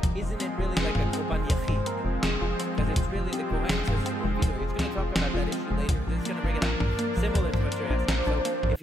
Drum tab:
HH |x-x-x-x-x-x-x-x-|x-x-x-x-x-x-x-x-|x-x-x-x-x-x-x-x-|
SD |----o-------o---|----o-----o-o---|----o-------o---|
T2 |-----o---o-----o|-----o----------|-----o---o-----o|
BD |o-------o-------|o-------o-o-----|o-------o-------|